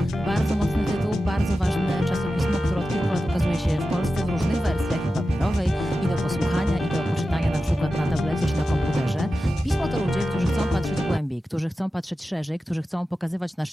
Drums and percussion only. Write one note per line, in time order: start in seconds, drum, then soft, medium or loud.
0.09 ride bell medium
0.09 shekere loud
0.36 snare soft
0.36 open hi-hat medium
0.36 high conga loud
0.36 low conga medium
0.36 shekere medium
0.48 snare medium
0.48 ride bell medium
0.48 shekere medium
0.61 kick medium
0.61 snare soft
0.61 ride bell medium
0.61 shekere medium
0.75 kick medium
0.87 snare medium
0.87 ride bell medium
0.87 high conga loud
0.87 shekere medium
1.00 high conga medium
1.00 low conga medium
1.00 shekere soft
1.11 snare soft
1.11 ride bell medium
1.11 high conga medium
1.11 shekere medium
1.25 kick medium
1.25 snare soft
1.37 kick medium
1.37 open hi-hat medium
1.37 high conga medium
1.37 low conga medium
1.37 shekere soft
1.50 kick medium
1.50 snare soft
1.50 ride bell medium
1.50 shekere medium
1.63 kick loud
1.63 ride bell medium
1.63 shekere medium
1.88 snare medium
1.88 ride bell medium
1.88 high conga medium
1.88 shekere soft
2.02 shekere soft
2.14 ride bell medium
2.14 shekere loud
2.39 open hi-hat medium
2.39 high conga loud
2.39 low conga loud
2.39 shekere medium
2.52 snare medium
2.52 ride bell medium
2.52 high conga medium
2.52 shekere medium
2.64 kick medium
2.64 ride bell medium
2.64 shekere medium
2.79 snare soft
2.90 snare medium
2.90 ride bell medium
2.90 high conga loud
2.90 shekere medium
3.03 snare soft
3.03 ride bell medium
3.03 high conga medium
3.03 low conga medium
3.03 shekere soft
3.14 ride bell medium
3.14 high conga medium
3.14 shekere loud
3.27 kick medium
3.27 snare soft
3.27 high conga medium
3.39 kick medium
3.39 ride bell soft
3.39 low conga medium
3.39 shekere soft
3.54 shekere medium
3.65 kick medium
3.65 ride bell medium
3.65 shekere medium
3.79 snare soft
3.90 snare medium
3.90 ride bell medium
3.90 high conga medium
3.90 shekere soft
4.04 snare soft
4.04 shekere soft
4.15 ride bell medium
4.15 shekere loud
4.40 snare soft
4.40 open hi-hat medium
4.40 high conga loud
4.40 low conga medium
4.40 shekere medium
4.52 snare medium
4.52 ride bell medium
4.52 shekere medium
4.65 kick medium
4.65 ride bell medium
4.65 shekere medium
4.78 kick medium
4.90 snare medium
4.90 ride bell medium
4.90 high conga loud
4.90 shekere medium
5.04 snare soft
5.04 high conga medium
5.04 low conga medium
5.04 shekere soft
5.15 ride bell medium
5.15 high conga medium
5.15 shekere loud
5.28 kick medium
5.28 snare soft
5.28 high conga medium
5.40 kick medium
5.40 open hi-hat medium
5.40 high conga medium
5.40 low conga medium
5.40 shekere soft
5.54 kick medium
5.54 ride bell medium
5.54 shekere medium
5.65 kick medium
5.65 ride bell medium
5.65 shekere medium
5.90 snare medium
5.90 ride bell medium
5.90 high conga medium
5.90 shekere soft
6.03 snare soft
6.03 shekere soft
6.16 ride bell medium
6.16 shekere loud
6.41 open hi-hat medium
6.41 high conga loud
6.41 low conga loud
6.41 shekere medium
6.54 snare medium
6.54 ride bell medium
6.54 high conga medium
6.54 shekere medium
6.67 kick medium
6.67 snare soft
6.67 ride bell medium
6.67 shekere medium
6.81 snare soft
6.91 snare medium
6.91 ride bell medium
6.91 high conga loud
6.91 shekere medium
7.06 snare soft
7.06 ride bell medium
7.06 shekere soft
7.17 ride bell medium
7.17 high conga medium
7.17 shekere loud
7.30 kick medium
7.30 high conga medium
7.42 kick medium
7.42 ride bell medium
7.42 high conga medium
7.42 low conga medium
7.42 shekere soft
7.54 shekere medium
7.66 kick loud
7.66 snare soft
7.66 ride bell medium
7.66 shekere medium
7.92 snare medium
7.92 ride bell medium
7.92 high conga medium
7.92 shekere soft
8.05 snare soft
8.05 shekere soft
8.16 ride bell medium
8.16 shekere loud
8.41 open hi-hat medium
8.41 high conga loud
8.41 low conga medium
8.41 shekere medium
8.55 snare medium
8.55 ride bell medium
8.55 high conga medium
8.55 shekere medium
8.66 kick medium
8.66 snare soft
8.66 ride bell soft
8.66 shekere medium
8.82 kick medium
8.82 snare soft
8.93 snare medium
8.93 ride bell medium
8.93 high conga loud
8.93 shekere medium
9.07 snare soft
9.07 high conga medium
9.07 low conga medium
9.07 shekere soft
9.19 ride bell medium
9.19 high conga medium
9.19 shekere medium
9.32 kick medium
9.32 snare soft
9.43 kick medium
9.43 open hi-hat medium
9.43 high conga medium
9.43 low conga loud
9.43 shekere soft
9.57 kick medium
9.57 ride bell medium
9.57 shekere medium
9.70 kick medium
9.70 snare soft
9.70 ride bell medium
9.70 shekere medium
9.94 snare medium
9.94 ride bell medium
9.94 high conga medium
9.94 shekere soft
10.08 snare soft
10.08 shekere soft
10.20 ride bell medium
10.20 shekere medium
10.45 open hi-hat medium
10.45 high conga loud
10.45 low conga medium
10.45 shekere medium
10.59 snare medium
10.59 ride bell medium
10.59 high conga medium
10.59 shekere medium
10.71 kick medium
10.71 ride bell medium
10.71 shekere medium
10.86 snare soft
10.96 snare medium
10.96 ride bell medium
10.96 high conga loud
10.96 shekere medium
11.10 snare soft
11.10 ride bell medium
11.10 high conga medium
11.10 low conga medium
11.10 shekere soft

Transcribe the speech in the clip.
bardzo mocny tytuł, bardzo ważne czasopismo, które od kilku lat ukazuje się w Polsce w różnych wersjach i papierowej, i do posłuchania, i do poczytania na przykład na tablecie czy na komputerze. Pismo to ludzie, którzy chcą patrzeć głębiej, którzy chcą patrzeć szerzej, którzy chcą pokazywać nasz